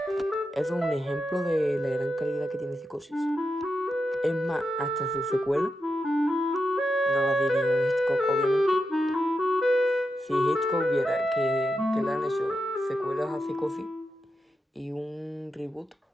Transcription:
0.07 G4
0.32 A4
0.56 B4
0.81 E5
1.05 C#5
1.57 B4
3.11 D4
3.37 E4
3.63 F#4
3.88 B4
4.61 A4
5.31 G4
5.55 F#4
5.80 E4
6.04 D4
6.28 E4
6.54 F#4
6.78 C#5
7.49 B4
7.55 C#5
7.62 B4
8.20 A4
8.43 G4
8.67 F#4
8.91 D#4
9.14 E4
9.38 F#4
9.61 B4
10.31 F#4
10.55 A4
10.81 B4
11.06 E5
11.78 A3
12.02 F#4
12.26 G4
12.50 A4
12.76 G4
13.01 F#4
13.28 E4

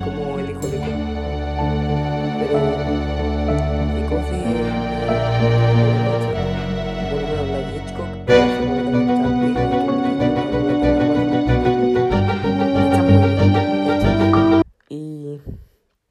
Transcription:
Already playing: F#1 F#2 A4 C#5 F#5
0.00 F#2
0.32 F#3
0.62 D2 D3 A4 D5 F#5, triangle
0.95 D3
1.26 D3
1.59 D3 A5
1.91 D3
2.22 D4
2.54 D3 E5
2.87 D3
3.19 D3
3.48 D3 E5
3.82 D3
4.14 D4
4.45 A#1 A#2 A#4 D5 G5
4.77 A#2
5.08 A#2 E5
5.41 A#2
5.73 A#2
6.05 A#3 D5
6.36 F#1 F#2 E5 F#5
6.69 F#2
7.01 F#2
7.33 F#2
7.66 F#2
7.97 F#3
8.28 B1 B2 B4 D5 F#5
8.44 B2 F#4 B4
8.60 B1 B2 B3 B4
8.76 B2 F#4 B4
8.92 B1 B2 B4 D5
9.07 B2 F#4 B4
9.24 B1 B2 B4
9.39 B2 F#4 B4
9.55 B1 B2 B3 C#4 F#4 B4 D5 F#5
9.71 B2 F#4 B4
9.88 B3 C#5 C#6
10.04 B2 F#4 B4
10.19 B1 B2 D4 B4 D5
10.36 B2 F#4 B4
10.52 B1 B2 B3 B4
10.67 B2 F#4 B4
10.82 B1 B2 B4 D5
10.99 B2 F#4 B4
11.14 B1 B2 B4
11.31 B2 F#4 B4
11.47 B1 B2 B3 F#4 B4 D5
11.63 B2 F#4 B4
11.80 B3
11.95 B2 F#4 B4
12.11 G1 G2 A#4 D5 G5
12.28 G2 G4 A#4
12.43 G1 G2 G3 C#4 A#4
12.60 G2 G4 A#4
12.75 G1 G2 A#4 D5
12.91 G2 G4 A#4
13.07 G1 G2 A#4
13.23 G2 G4 A#4
13.39 G1 G2 G3 D4 A#4 D5
13.55 G2 G4 A#4
13.71 G3
13.88 G2 G4 A#4
14.03 G1 G2 E4 A#4 D5
14.19 G2 G4 A#4
14.33 G1 G2 G3 A#4 D6
14.51 G2 G4 A#4

